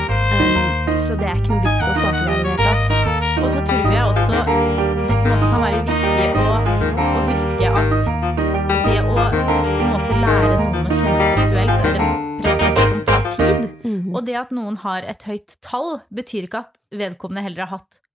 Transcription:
0.08 fingered electric bass G#1, grand piano A#3 A#4 A#5, trumpet C5
0.39 fingered electric bass D2, grand piano D#3 D#4 D#5
0.55 fingered electric bass D#2, grand piano A#3 A#4 A#5
0.87 grand piano D#3 D#4 D#5
1.18 grand piano G3 G4 G5
1.33 fingered electric bass G#1
1.49 grand piano A#3 A#4 A#5
1.65 grand piano D#4 D#5 D#6, trumpet G#5
1.80 fingered electric bass D#2, grand piano A#3 A#4 A#5, trumpet F#5
1.95 grand piano D#3 D#4 D#5, trumpet D#5
2.13 trumpet F#5
2.27 grand piano G3 G4 G5, trumpet D#5
2.44 trumpet C#5
2.58 fingered electric bass G#1, grand piano A#3 A#4 A#5, trumpet A#4
2.74 trumpet D#5
2.90 grand piano D#3 D#4 D#5, trumpet A#4
3.05 fingered electric bass D#2, grand piano A#3 A#4 A#5, trumpet A4
3.21 trumpet A#4
3.37 grand piano D#3 D#4 D#5, trombone section D#3 G3
3.53 grand piano G3 G4 G5
3.69 baritone saxophone G3
3.84 fingered electric bass G#1, trombone section G3 A#3, grand piano D#4 D#5 D#6
4.01 trombone section D#3 G#3
4.16 baritone saxophone F3, grand piano G#3 G#4 G#5
4.31 fingered electric bass D#2, baritone saxophone D#3, trombone section G#3 C4
4.47 baritone saxophone D3, trombone section G3 A#3, grand piano A#3 A#4 A#5
4.78 grand piano G3 G4 G5
4.95 trombone section G3 A#3
5.09 fingered electric bass G#1, grand piano A#3 A#4 A#5
5.25 baritone saxophone D#3, trombone section D#3 G#3
5.41 grand piano D#4 D#5 D#6
5.56 fingered electric bass D#2, grand piano A#3 A#4 A#5
5.72 baritone saxophone F3
5.88 grand piano D#3 D#4 D#5, trombone section A#3 D#4
6.03 grand piano G3 G4 G5
6.18 baritone saxophone G3
6.34 fingered electric bass G#1, trombone section G#3 C4, grand piano D#4 D#5 D#6
6.51 trombone section D#3 A#3
6.65 baritone saxophone F3, trombone section F3 G#3, grand piano G#3 G#4 G#5
6.81 fingered electric bass D#2, baritone saxophone D#3
6.97 baritone saxophone D3, trombone section G3 C4, grand piano A#3 A#4 A#5
7.27 grand piano G3 G4 G5, trombone section G3 A#3
7.59 fingered electric bass G#1, grand piano A#3 A#4 A#5
7.76 baritone saxophone D#3
7.91 grand piano D#4 D#5 D#6
8.06 fingered electric bass D#2, grand piano A#3 A#4 A#5
8.22 baritone saxophone F3
8.37 grand piano D#3 D#4 D#5, trombone section D#3 G3
8.54 grand piano G3 G4 G5
8.69 baritone saxophone G3
8.84 fingered electric bass G#1, trombone section G3 A#3, grand piano D#4 D#5 D#6
9.01 trombone section D#3 G#3
9.16 baritone saxophone F3, grand piano G#3 G#4 G#5
9.32 fingered electric bass D#2, baritone saxophone D#3, trombone section G#3 C4
9.47 baritone saxophone D3, grand piano A#3 A#4 A#5
9.63 trombone section G3 A#3
9.79 grand piano G3 G4 G5
9.95 trombone section G3 A#3
10.10 fingered electric bass G#1, grand piano A#3 A#4 A#5
10.26 trombone section D#3 G#3, baritone saxophone D#3
10.42 grand piano D#4 D#5 D#6
10.57 fingered electric bass D#2, grand piano A#3 A#4 A#5
10.73 baritone saxophone F3
10.89 grand piano D#3 D#4 D#5, trombone section A#3 D#4
11.06 grand piano G3 G4 G5
11.20 baritone saxophone G3
11.36 fingered electric bass G#1, trombone section G#3 C4, grand piano D#4 D#5 D#6
11.52 trombone section D#3 A#3
11.67 baritone saxophone F3, grand piano G#3 G#4 G#5, trombone section G#3 C4
11.83 fingered electric bass D#2, baritone saxophone D#3
11.98 baritone saxophone D3, grand piano A#3 A#4 A#5
12.45 fingered electric bass D#2, trombone section G3 A#3 D#4, grand piano G4 A#4 D#5
12.59 fingered electric bass D#2, trombone section G3 A#3 D#4, grand piano G4 A#4 D#5
12.76 fingered electric bass G#1, baritone saxophone D#3, trombone section G#3 A#3 C4, grand piano G#4 A#4 C5
13.07 fingered electric bass G#1, trombone section G#3 A#3 C4, grand piano G#4 A#4 C5
13.25 baritone saxophone F3
13.39 fingered electric bass D#2, grand piano D#3 A#3 D#4 G4 A#4 D#5, baritone saxophone D#3

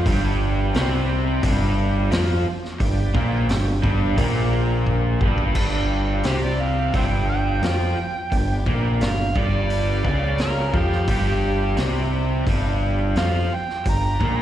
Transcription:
0.03 picked electric bass G1, overdriven electric guitar G2, tonewheel organ G4 B4 D5 G5, kick, open hi-hat
0.07 overdriven electric guitar G3
0.73 picked electric bass C2, overdriven electric guitar C3 C4, tonewheel organ G4 B4 D5 G5, snare, open hi-hat
1.43 picked electric bass G1, overdriven electric guitar G2 G3, kick, open hi-hat
2.10 picked electric bass F2, overdriven electric guitar F3 F4, snare, open hi-hat
2.65 snare
2.79 picked electric bass G1, overdriven electric guitar G2, tonewheel organ G4 B4 D5 G5, kick, open hi-hat
3.14 picked electric bass A#1, overdriven electric guitar A#2 A#3, kick
3.49 picked electric bass G1, overdriven electric guitar G2, tonewheel organ G4 D5 G5, snare, open hi-hat
3.83 picked electric bass G1, overdriven electric guitar G2 G3, kick
4.17 picked electric bass A#1, overdriven electric guitar A#2 A#3, kick, open hi-hat
4.87 kick
5.21 picked electric bass G1, overdriven electric guitar G2 G3, kick
5.38 kick
5.55 picked electric bass G1, overdriven electric guitar G2 G3, tonewheel organ G4 B4 D5 G5, kick, crash
6.23 picked electric bass C2, overdriven electric guitar C3 C4, tonewheel organ G4 B4 D5, harmonica G4, snare, open hi-hat
6.28 tonewheel organ G5
6.44 harmonica D5
6.62 harmonica F5
6.94 picked electric bass G1, overdriven electric guitar G2 G3, harmonica C5 E5 G5, kick, open hi-hat
7.30 harmonica G5
7.62 picked electric bass F2, overdriven electric guitar F3 F4, snare, open hi-hat
8.30 picked electric bass G1, overdriven electric guitar G2, tonewheel organ G4 B4 D5 G5, kick, open hi-hat
8.66 picked electric bass A#1, overdriven electric guitar A#2 A#3, kick
9.01 picked electric bass G1, overdriven electric guitar G2, tonewheel organ G4 B4 D5 G5, harmonica A#4 D5 F5, snare, open hi-hat
9.35 picked electric bass G1, overdriven electric guitar G2 G3, harmonica D5, kick
9.70 open hi-hat
10.04 picked electric bass C#2, overdriven electric guitar C#3 C#4, kick
10.38 harmonica A#4, snare, open hi-hat
10.73 picked electric bass F2, overdriven electric guitar F3 F4, harmonica G4, kick
10.92 snare
11.07 picked electric bass G1, overdriven electric guitar G2 G3, tonewheel organ G4 B4 D5 G5, harmonica G4, kick, open hi-hat
11.77 picked electric bass C2, overdriven electric guitar C3 C4, tonewheel organ G4 B4 D5, snare, open hi-hat
11.82 tonewheel organ G5
12.47 picked electric bass G1, overdriven electric guitar G2 G3, kick, open hi-hat
13.16 picked electric bass F2, overdriven electric guitar F3 F4, harmonica F5, snare, open hi-hat
13.55 harmonica G5
13.70 snare
13.85 picked electric bass G1, overdriven electric guitar G2, tonewheel organ G4 B4 D5, harmonica A#5, kick, open hi-hat
13.90 tonewheel organ G5
14.20 picked electric bass A#1, overdriven electric guitar A#2 A#3, kick

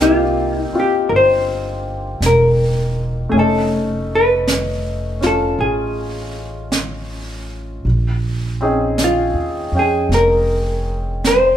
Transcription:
Already playing: upright bass C2, grand piano A#3 C4
0.00 grand piano D#4 G4, hollow-body jazz guitar F4
0.62 hollow-body jazz guitar D#4
0.72 grand piano C4 F4, muted upright bass stroke
0.80 hollow-body jazz guitar G4
1.09 upright bass G1, hollow-body jazz guitar A#4, brush sweep
1.16 hollow-body jazz guitar C5
2.20 upright bass E1, brush sweep, snare, hi-hat pedal
2.26 hollow-body jazz guitar A#4
3.29 upright bass F1, grand piano A3 C#4, hollow-body jazz guitar G#4
3.35 grand piano D#4, brush sweep
3.39 hollow-body jazz guitar A4
4.15 hollow-body jazz guitar B4
4.48 brush sweep, snare, hi-hat pedal
5.21 grand piano C#4 F4, snare
5.26 hollow-body jazz guitar A4
5.59 upright bass A1, hollow-body jazz guitar G#4, brush sweep
6.72 brush sweep, snare, hi-hat pedal
7.85 upright bass A#1, brush sweep
8.61 grand piano C4 C#4 D#4 G#4
8.98 brush sweep, snare, hi-hat pedal
9.04 hollow-body jazz guitar F4
9.34 upright bass D#2
9.72 upright bass F2, grand piano C#4
9.77 hollow-body jazz guitar G#4, grand piano G5
10.09 upright bass F1, brush sweep, snare
10.14 hollow-body jazz guitar A#4
11.24 hollow-body jazz guitar C5, brush sweep, snare, hi-hat pedal

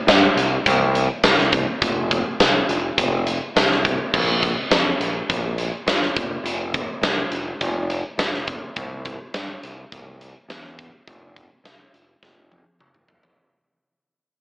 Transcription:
0.07 fingered electric bass G2, snare, closed hi-hat, tambourine
0.36 fingered electric bass C2, closed hi-hat
0.66 fingered electric bass C2, kick, closed hi-hat
0.95 closed hi-hat
1.24 fingered electric bass C2, snare, closed hi-hat, tambourine
1.38 snare
1.52 kick, closed hi-hat
1.82 fingered electric bass F1, kick, closed hi-hat
2.11 kick, closed hi-hat
2.40 fingered electric bass C2, snare, closed hi-hat, tambourine
2.69 fingered electric bass F1, closed hi-hat
2.97 fingered electric bass F1, kick, closed hi-hat
3.27 closed hi-hat
3.56 fingered electric bass C2, snare, closed hi-hat, tambourine
3.71 snare
3.85 kick, closed hi-hat
4.14 fingered electric bass A#1, kick, crash
4.43 kick, closed hi-hat
4.71 fingered electric bass F2, snare, closed hi-hat, tambourine
5.00 fingered electric bass A#1, closed hi-hat
5.29 fingered electric bass A#1, kick, closed hi-hat
5.58 closed hi-hat
5.86 fingered electric bass G1, snare, closed hi-hat, tambourine
6.02 snare
6.16 fingered electric bass F1, kick, closed hi-hat
6.44 fingered electric bass F1, closed hi-hat
6.74 kick, closed hi-hat
7.01 fingered electric bass C2, snare, closed hi-hat, tambourine
7.31 fingered electric bass F1, closed hi-hat
7.61 fingered electric bass F1, kick, closed hi-hat
7.90 closed hi-hat
8.18 fingered electric bass F1, snare, closed hi-hat, tambourine
8.34 snare
8.47 kick, closed hi-hat
8.76 fingered electric bass C2, kick, closed hi-hat
9.05 kick, closed hi-hat
9.34 fingered electric bass G2, snare, closed hi-hat, tambourine
9.63 fingered electric bass C2, closed hi-hat
9.92 fingered electric bass C2, kick, closed hi-hat
10.21 closed hi-hat
10.49 fingered electric bass E2, snare, closed hi-hat, tambourine
10.64 snare
10.79 kick, closed hi-hat
11.07 fingered electric bass F1, kick, closed hi-hat
11.36 kick, closed hi-hat
11.64 fingered electric bass C2, snare, closed hi-hat, tambourine
11.94 fingered electric bass F1, closed hi-hat
12.22 fingered electric bass F1, kick, snare
12.52 high tom
12.79 fingered electric bass F1, mid tom
12.94 mid tom
13.08 floor tom
13.23 floor tom

